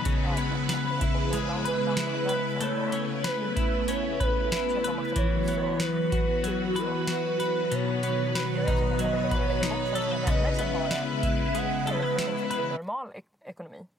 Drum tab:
HH |xxxxxxxx|xxxxxxxx|xxxxxxxx|xxxxxxxx|
SD |--o---o-|--o---o-|--o---o-|--o---o-|
BD |o--o----|---o-o--|o--o----|---o-o--|

HH |xxxxxxxx|
SD |--o---o-|
BD |o--o----|